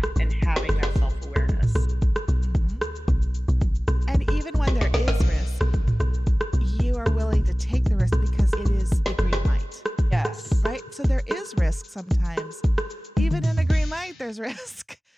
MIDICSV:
0, 0, Header, 1, 3, 480
1, 0, Start_track
1, 0, Tempo, 530973
1, 865, Time_signature, 4, 2, 24, 8
1, 12957, End_track
2, 0, Start_track
2, 0, Title_t, "Log drum bass"
2, 0, Program_c, 0, 39
2, 0, Note_on_c, 0, 35, 101
2, 118, Note_off_c, 0, 35, 0
2, 145, Note_on_c, 0, 33, 101
2, 597, Note_off_c, 0, 33, 0
2, 625, Note_on_c, 0, 30, 95
2, 865, Note_on_c, 0, 35, 103
2, 879, Note_off_c, 0, 30, 0
2, 1209, Note_off_c, 0, 35, 0
2, 1229, Note_on_c, 0, 35, 90
2, 1564, Note_off_c, 0, 35, 0
2, 1584, Note_on_c, 0, 35, 100
2, 1928, Note_off_c, 0, 35, 0
2, 2065, Note_on_c, 0, 35, 97
2, 2545, Note_on_c, 0, 38, 91
2, 2558, Note_off_c, 0, 35, 0
2, 2771, Note_off_c, 0, 38, 0
2, 2785, Note_on_c, 0, 35, 105
2, 3128, Note_off_c, 0, 35, 0
2, 3149, Note_on_c, 0, 35, 105
2, 3484, Note_off_c, 0, 35, 0
2, 3506, Note_on_c, 0, 35, 107
2, 3732, Note_off_c, 0, 35, 0
2, 3747, Note_on_c, 0, 32, 96
2, 3864, Note_off_c, 0, 32, 0
2, 3869, Note_on_c, 0, 30, 97
2, 3978, Note_off_c, 0, 30, 0
2, 4109, Note_on_c, 0, 32, 89
2, 4218, Note_off_c, 0, 32, 0
2, 4350, Note_on_c, 0, 35, 99
2, 4459, Note_off_c, 0, 35, 0
2, 4465, Note_on_c, 0, 35, 92
2, 4583, Note_off_c, 0, 35, 0
2, 4589, Note_on_c, 0, 32, 97
2, 4698, Note_off_c, 0, 32, 0
2, 4706, Note_on_c, 0, 35, 110
2, 5049, Note_off_c, 0, 35, 0
2, 5069, Note_on_c, 0, 35, 99
2, 5404, Note_off_c, 0, 35, 0
2, 5424, Note_on_c, 0, 35, 97
2, 5768, Note_off_c, 0, 35, 0
2, 5906, Note_on_c, 0, 35, 93
2, 6358, Note_off_c, 0, 35, 0
2, 6386, Note_on_c, 0, 37, 103
2, 6612, Note_off_c, 0, 37, 0
2, 6625, Note_on_c, 0, 35, 120
2, 6968, Note_off_c, 0, 35, 0
2, 6990, Note_on_c, 0, 35, 91
2, 7325, Note_off_c, 0, 35, 0
2, 7344, Note_on_c, 0, 35, 103
2, 7797, Note_off_c, 0, 35, 0
2, 7824, Note_on_c, 0, 33, 99
2, 8276, Note_off_c, 0, 33, 0
2, 8305, Note_on_c, 0, 30, 96
2, 8531, Note_off_c, 0, 30, 0
2, 12957, End_track
3, 0, Start_track
3, 0, Title_t, "Drums"
3, 31, Note_on_c, 9, 82, 57
3, 32, Note_on_c, 9, 37, 101
3, 121, Note_off_c, 9, 82, 0
3, 122, Note_off_c, 9, 37, 0
3, 145, Note_on_c, 9, 82, 86
3, 235, Note_off_c, 9, 82, 0
3, 272, Note_on_c, 9, 82, 54
3, 363, Note_off_c, 9, 82, 0
3, 384, Note_on_c, 9, 36, 98
3, 384, Note_on_c, 9, 82, 69
3, 474, Note_off_c, 9, 36, 0
3, 475, Note_off_c, 9, 82, 0
3, 509, Note_on_c, 9, 38, 73
3, 509, Note_on_c, 9, 82, 63
3, 599, Note_off_c, 9, 38, 0
3, 600, Note_off_c, 9, 82, 0
3, 623, Note_on_c, 9, 37, 100
3, 626, Note_on_c, 9, 82, 89
3, 714, Note_off_c, 9, 37, 0
3, 716, Note_off_c, 9, 82, 0
3, 751, Note_on_c, 9, 37, 97
3, 751, Note_on_c, 9, 38, 74
3, 751, Note_on_c, 9, 82, 61
3, 841, Note_off_c, 9, 37, 0
3, 841, Note_off_c, 9, 38, 0
3, 842, Note_off_c, 9, 82, 0
3, 865, Note_on_c, 9, 36, 121
3, 865, Note_on_c, 9, 82, 82
3, 955, Note_off_c, 9, 82, 0
3, 956, Note_off_c, 9, 36, 0
3, 990, Note_on_c, 9, 82, 52
3, 1081, Note_off_c, 9, 82, 0
3, 1104, Note_on_c, 9, 82, 85
3, 1195, Note_off_c, 9, 82, 0
3, 1229, Note_on_c, 9, 37, 100
3, 1230, Note_on_c, 9, 82, 56
3, 1320, Note_off_c, 9, 37, 0
3, 1321, Note_off_c, 9, 82, 0
3, 1345, Note_on_c, 9, 82, 82
3, 1348, Note_on_c, 9, 36, 95
3, 1435, Note_off_c, 9, 82, 0
3, 1439, Note_off_c, 9, 36, 0
3, 1471, Note_on_c, 9, 82, 66
3, 1472, Note_on_c, 9, 45, 108
3, 1561, Note_off_c, 9, 82, 0
3, 1562, Note_off_c, 9, 45, 0
3, 1585, Note_on_c, 9, 82, 103
3, 1586, Note_on_c, 9, 37, 92
3, 1676, Note_off_c, 9, 82, 0
3, 1677, Note_off_c, 9, 37, 0
3, 1709, Note_on_c, 9, 82, 61
3, 1800, Note_off_c, 9, 82, 0
3, 1825, Note_on_c, 9, 82, 74
3, 1828, Note_on_c, 9, 36, 108
3, 1915, Note_off_c, 9, 82, 0
3, 1918, Note_off_c, 9, 36, 0
3, 1951, Note_on_c, 9, 82, 57
3, 1952, Note_on_c, 9, 37, 97
3, 2042, Note_off_c, 9, 37, 0
3, 2042, Note_off_c, 9, 82, 0
3, 2064, Note_on_c, 9, 82, 87
3, 2155, Note_off_c, 9, 82, 0
3, 2192, Note_on_c, 9, 82, 52
3, 2283, Note_off_c, 9, 82, 0
3, 2304, Note_on_c, 9, 36, 99
3, 2305, Note_on_c, 9, 82, 70
3, 2394, Note_off_c, 9, 36, 0
3, 2395, Note_off_c, 9, 82, 0
3, 2430, Note_on_c, 9, 82, 62
3, 2520, Note_off_c, 9, 82, 0
3, 2544, Note_on_c, 9, 37, 106
3, 2546, Note_on_c, 9, 82, 93
3, 2635, Note_off_c, 9, 37, 0
3, 2637, Note_off_c, 9, 82, 0
3, 2672, Note_on_c, 9, 82, 63
3, 2762, Note_off_c, 9, 82, 0
3, 2785, Note_on_c, 9, 36, 122
3, 2786, Note_on_c, 9, 82, 79
3, 2876, Note_off_c, 9, 36, 0
3, 2876, Note_off_c, 9, 82, 0
3, 2911, Note_on_c, 9, 82, 53
3, 3001, Note_off_c, 9, 82, 0
3, 3024, Note_on_c, 9, 82, 82
3, 3114, Note_off_c, 9, 82, 0
3, 3150, Note_on_c, 9, 82, 53
3, 3241, Note_off_c, 9, 82, 0
3, 3265, Note_on_c, 9, 82, 78
3, 3268, Note_on_c, 9, 36, 96
3, 3355, Note_off_c, 9, 82, 0
3, 3358, Note_off_c, 9, 36, 0
3, 3390, Note_on_c, 9, 82, 65
3, 3481, Note_off_c, 9, 82, 0
3, 3505, Note_on_c, 9, 82, 100
3, 3506, Note_on_c, 9, 37, 91
3, 3596, Note_off_c, 9, 82, 0
3, 3597, Note_off_c, 9, 37, 0
3, 3629, Note_on_c, 9, 82, 59
3, 3720, Note_off_c, 9, 82, 0
3, 3744, Note_on_c, 9, 82, 69
3, 3747, Note_on_c, 9, 36, 115
3, 3835, Note_off_c, 9, 82, 0
3, 3838, Note_off_c, 9, 36, 0
3, 3871, Note_on_c, 9, 82, 56
3, 3872, Note_on_c, 9, 37, 102
3, 3962, Note_off_c, 9, 37, 0
3, 3962, Note_off_c, 9, 82, 0
3, 3985, Note_on_c, 9, 82, 82
3, 4075, Note_off_c, 9, 82, 0
3, 4112, Note_on_c, 9, 82, 53
3, 4203, Note_off_c, 9, 82, 0
3, 4224, Note_on_c, 9, 36, 96
3, 4225, Note_on_c, 9, 82, 72
3, 4226, Note_on_c, 9, 38, 63
3, 4314, Note_off_c, 9, 36, 0
3, 4316, Note_off_c, 9, 38, 0
3, 4316, Note_off_c, 9, 82, 0
3, 4350, Note_on_c, 9, 38, 71
3, 4350, Note_on_c, 9, 82, 60
3, 4440, Note_off_c, 9, 82, 0
3, 4441, Note_off_c, 9, 38, 0
3, 4466, Note_on_c, 9, 38, 99
3, 4466, Note_on_c, 9, 46, 71
3, 4466, Note_on_c, 9, 82, 90
3, 4556, Note_off_c, 9, 38, 0
3, 4557, Note_off_c, 9, 46, 0
3, 4557, Note_off_c, 9, 82, 0
3, 4591, Note_on_c, 9, 38, 103
3, 4592, Note_on_c, 9, 82, 63
3, 4681, Note_off_c, 9, 38, 0
3, 4682, Note_off_c, 9, 82, 0
3, 4705, Note_on_c, 9, 36, 118
3, 4706, Note_on_c, 9, 49, 82
3, 4796, Note_off_c, 9, 36, 0
3, 4796, Note_off_c, 9, 49, 0
3, 4831, Note_on_c, 9, 82, 53
3, 4921, Note_off_c, 9, 82, 0
3, 4944, Note_on_c, 9, 82, 84
3, 5035, Note_off_c, 9, 82, 0
3, 5069, Note_on_c, 9, 37, 100
3, 5070, Note_on_c, 9, 82, 55
3, 5160, Note_off_c, 9, 37, 0
3, 5160, Note_off_c, 9, 82, 0
3, 5185, Note_on_c, 9, 82, 78
3, 5188, Note_on_c, 9, 36, 98
3, 5275, Note_off_c, 9, 82, 0
3, 5279, Note_off_c, 9, 36, 0
3, 5311, Note_on_c, 9, 82, 64
3, 5313, Note_on_c, 9, 45, 106
3, 5401, Note_off_c, 9, 82, 0
3, 5403, Note_off_c, 9, 45, 0
3, 5426, Note_on_c, 9, 82, 96
3, 5427, Note_on_c, 9, 37, 91
3, 5517, Note_off_c, 9, 82, 0
3, 5518, Note_off_c, 9, 37, 0
3, 5550, Note_on_c, 9, 82, 61
3, 5640, Note_off_c, 9, 82, 0
3, 5665, Note_on_c, 9, 82, 70
3, 5668, Note_on_c, 9, 36, 111
3, 5755, Note_off_c, 9, 82, 0
3, 5758, Note_off_c, 9, 36, 0
3, 5792, Note_on_c, 9, 37, 105
3, 5792, Note_on_c, 9, 82, 56
3, 5882, Note_off_c, 9, 82, 0
3, 5883, Note_off_c, 9, 37, 0
3, 5905, Note_on_c, 9, 82, 88
3, 5995, Note_off_c, 9, 82, 0
3, 6032, Note_on_c, 9, 82, 55
3, 6122, Note_off_c, 9, 82, 0
3, 6144, Note_on_c, 9, 36, 97
3, 6144, Note_on_c, 9, 82, 70
3, 6234, Note_off_c, 9, 36, 0
3, 6235, Note_off_c, 9, 82, 0
3, 6269, Note_on_c, 9, 82, 62
3, 6360, Note_off_c, 9, 82, 0
3, 6383, Note_on_c, 9, 37, 106
3, 6385, Note_on_c, 9, 82, 92
3, 6474, Note_off_c, 9, 37, 0
3, 6476, Note_off_c, 9, 82, 0
3, 6511, Note_on_c, 9, 82, 59
3, 6601, Note_off_c, 9, 82, 0
3, 6625, Note_on_c, 9, 36, 115
3, 6625, Note_on_c, 9, 82, 81
3, 6715, Note_off_c, 9, 36, 0
3, 6716, Note_off_c, 9, 82, 0
3, 6750, Note_on_c, 9, 82, 54
3, 6841, Note_off_c, 9, 82, 0
3, 6864, Note_on_c, 9, 82, 82
3, 6954, Note_off_c, 9, 82, 0
3, 6990, Note_on_c, 9, 82, 53
3, 7080, Note_off_c, 9, 82, 0
3, 7104, Note_on_c, 9, 82, 79
3, 7108, Note_on_c, 9, 36, 95
3, 7195, Note_off_c, 9, 82, 0
3, 7198, Note_off_c, 9, 36, 0
3, 7229, Note_on_c, 9, 82, 63
3, 7231, Note_on_c, 9, 45, 106
3, 7320, Note_off_c, 9, 82, 0
3, 7321, Note_off_c, 9, 45, 0
3, 7344, Note_on_c, 9, 82, 100
3, 7345, Note_on_c, 9, 37, 93
3, 7435, Note_off_c, 9, 82, 0
3, 7436, Note_off_c, 9, 37, 0
3, 7468, Note_on_c, 9, 82, 61
3, 7558, Note_off_c, 9, 82, 0
3, 7584, Note_on_c, 9, 82, 73
3, 7587, Note_on_c, 9, 36, 115
3, 7674, Note_off_c, 9, 82, 0
3, 7677, Note_off_c, 9, 36, 0
3, 7711, Note_on_c, 9, 82, 55
3, 7712, Note_on_c, 9, 37, 101
3, 7801, Note_off_c, 9, 82, 0
3, 7802, Note_off_c, 9, 37, 0
3, 7824, Note_on_c, 9, 82, 85
3, 7914, Note_off_c, 9, 82, 0
3, 7952, Note_on_c, 9, 82, 53
3, 8042, Note_off_c, 9, 82, 0
3, 8064, Note_on_c, 9, 36, 94
3, 8065, Note_on_c, 9, 82, 72
3, 8154, Note_off_c, 9, 36, 0
3, 8155, Note_off_c, 9, 82, 0
3, 8189, Note_on_c, 9, 38, 77
3, 8190, Note_on_c, 9, 82, 62
3, 8280, Note_off_c, 9, 38, 0
3, 8280, Note_off_c, 9, 82, 0
3, 8305, Note_on_c, 9, 37, 108
3, 8307, Note_on_c, 9, 82, 89
3, 8395, Note_off_c, 9, 37, 0
3, 8397, Note_off_c, 9, 82, 0
3, 8432, Note_on_c, 9, 37, 96
3, 8432, Note_on_c, 9, 38, 72
3, 8432, Note_on_c, 9, 82, 60
3, 8522, Note_off_c, 9, 37, 0
3, 8522, Note_off_c, 9, 38, 0
3, 8522, Note_off_c, 9, 82, 0
3, 8545, Note_on_c, 9, 36, 117
3, 8546, Note_on_c, 9, 82, 75
3, 8635, Note_off_c, 9, 36, 0
3, 8636, Note_off_c, 9, 82, 0
3, 8671, Note_on_c, 9, 82, 54
3, 8761, Note_off_c, 9, 82, 0
3, 8784, Note_on_c, 9, 82, 82
3, 8875, Note_off_c, 9, 82, 0
3, 8909, Note_on_c, 9, 37, 97
3, 8910, Note_on_c, 9, 82, 56
3, 9000, Note_off_c, 9, 37, 0
3, 9001, Note_off_c, 9, 82, 0
3, 9025, Note_on_c, 9, 82, 80
3, 9028, Note_on_c, 9, 36, 96
3, 9115, Note_off_c, 9, 82, 0
3, 9118, Note_off_c, 9, 36, 0
3, 9150, Note_on_c, 9, 82, 64
3, 9151, Note_on_c, 9, 45, 104
3, 9240, Note_off_c, 9, 82, 0
3, 9242, Note_off_c, 9, 45, 0
3, 9265, Note_on_c, 9, 82, 97
3, 9266, Note_on_c, 9, 37, 90
3, 9355, Note_off_c, 9, 82, 0
3, 9356, Note_off_c, 9, 37, 0
3, 9388, Note_on_c, 9, 82, 61
3, 9479, Note_off_c, 9, 82, 0
3, 9504, Note_on_c, 9, 82, 73
3, 9507, Note_on_c, 9, 36, 115
3, 9594, Note_off_c, 9, 82, 0
3, 9597, Note_off_c, 9, 36, 0
3, 9631, Note_on_c, 9, 37, 107
3, 9631, Note_on_c, 9, 82, 57
3, 9721, Note_off_c, 9, 82, 0
3, 9722, Note_off_c, 9, 37, 0
3, 9744, Note_on_c, 9, 82, 88
3, 9834, Note_off_c, 9, 82, 0
3, 9872, Note_on_c, 9, 82, 58
3, 9962, Note_off_c, 9, 82, 0
3, 9983, Note_on_c, 9, 36, 96
3, 9984, Note_on_c, 9, 82, 73
3, 10074, Note_off_c, 9, 36, 0
3, 10075, Note_off_c, 9, 82, 0
3, 10109, Note_on_c, 9, 82, 61
3, 10200, Note_off_c, 9, 82, 0
3, 10224, Note_on_c, 9, 37, 104
3, 10226, Note_on_c, 9, 82, 86
3, 10314, Note_off_c, 9, 37, 0
3, 10316, Note_off_c, 9, 82, 0
3, 10351, Note_on_c, 9, 82, 62
3, 10441, Note_off_c, 9, 82, 0
3, 10465, Note_on_c, 9, 36, 113
3, 10465, Note_on_c, 9, 82, 80
3, 10555, Note_off_c, 9, 36, 0
3, 10555, Note_off_c, 9, 82, 0
3, 10590, Note_on_c, 9, 82, 54
3, 10680, Note_off_c, 9, 82, 0
3, 10703, Note_on_c, 9, 82, 86
3, 10794, Note_off_c, 9, 82, 0
3, 10830, Note_on_c, 9, 82, 56
3, 10920, Note_off_c, 9, 82, 0
3, 10945, Note_on_c, 9, 82, 80
3, 10948, Note_on_c, 9, 36, 91
3, 11035, Note_off_c, 9, 82, 0
3, 11038, Note_off_c, 9, 36, 0
3, 11071, Note_on_c, 9, 82, 61
3, 11161, Note_off_c, 9, 82, 0
3, 11186, Note_on_c, 9, 82, 100
3, 11187, Note_on_c, 9, 37, 93
3, 11276, Note_off_c, 9, 82, 0
3, 11277, Note_off_c, 9, 37, 0
3, 11310, Note_on_c, 9, 82, 62
3, 11400, Note_off_c, 9, 82, 0
3, 11425, Note_on_c, 9, 82, 70
3, 11428, Note_on_c, 9, 36, 112
3, 11515, Note_off_c, 9, 82, 0
3, 11518, Note_off_c, 9, 36, 0
3, 11552, Note_on_c, 9, 82, 57
3, 11553, Note_on_c, 9, 37, 103
3, 11642, Note_off_c, 9, 82, 0
3, 11643, Note_off_c, 9, 37, 0
3, 11665, Note_on_c, 9, 82, 86
3, 11755, Note_off_c, 9, 82, 0
3, 11792, Note_on_c, 9, 82, 54
3, 11883, Note_off_c, 9, 82, 0
3, 11904, Note_on_c, 9, 36, 97
3, 11905, Note_on_c, 9, 82, 69
3, 11906, Note_on_c, 9, 48, 65
3, 11994, Note_off_c, 9, 36, 0
3, 11995, Note_off_c, 9, 82, 0
3, 11996, Note_off_c, 9, 48, 0
3, 12030, Note_on_c, 9, 82, 62
3, 12031, Note_on_c, 9, 47, 71
3, 12120, Note_off_c, 9, 82, 0
3, 12121, Note_off_c, 9, 47, 0
3, 12146, Note_on_c, 9, 45, 99
3, 12147, Note_on_c, 9, 46, 74
3, 12147, Note_on_c, 9, 82, 92
3, 12237, Note_off_c, 9, 45, 0
3, 12237, Note_off_c, 9, 46, 0
3, 12237, Note_off_c, 9, 82, 0
3, 12271, Note_on_c, 9, 43, 97
3, 12272, Note_on_c, 9, 82, 62
3, 12362, Note_off_c, 9, 43, 0
3, 12363, Note_off_c, 9, 82, 0
3, 12386, Note_on_c, 9, 36, 107
3, 12386, Note_on_c, 9, 49, 92
3, 12476, Note_off_c, 9, 36, 0
3, 12476, Note_off_c, 9, 49, 0
3, 12957, End_track
0, 0, End_of_file